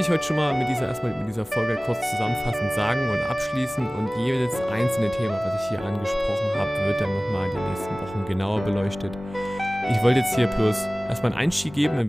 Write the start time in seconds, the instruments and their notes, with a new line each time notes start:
Already playing: grand piano D2 D3 D4 F#4 A4 D5, soprano saxophone D5
0.49 grand piano B1 B2 D4 F#4 A4 B4, soprano saxophone F#5
0.78 soprano saxophone E5
1.52 soprano saxophone D5
1.75 grand piano D4 F#4 A4 D5, soprano saxophone E5
2.02 soprano saxophone F#5
2.26 grand piano D2 D3 D4 F#4 A4 D5
2.54 soprano saxophone D5
3.77 grand piano D4 F#4 A4 D5, soprano saxophone A4
4.06 soprano saxophone B4
4.52 grand piano F#1 F#2 E4 F#4 A4 C#5, soprano saxophone C#5
4.80 soprano saxophone C#5
5.30 soprano saxophone E5
5.79 grand piano E4 F#4 A4 C#5
6.04 soprano saxophone C#5
6.54 grand piano D2 D3 D4 F#4 A4 D5, soprano saxophone D5
7.05 soprano saxophone B4
7.55 grand piano F#1 F#2 E4 F#4 A4 C#5, soprano saxophone A4
7.80 grand piano E4 F#4 A4 E5
8.56 grand piano G1 G2 D4 G4 B4 D5
9.35 soprano saxophone B4
9.60 soprano saxophone G5
9.82 grand piano D4 G4 B4 E5, soprano saxophone F#5
10.32 grand piano G1 G2 F#4 G4 B4 E5, soprano saxophone E5
11.84 grand piano F#4 G4 B4 E5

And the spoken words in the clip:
ich heute schon mal mit dieser erstmal mit dieser Folge kurz zusammenfassend sagen und abschließen. Und jedes einzelne Thema, was ich hier angesprochen habe, wird dann nochmal die nächsten Wochen genauer beleuchtet. Ich wollte jetzt hier bloß erstmal einen Einstieg geben, in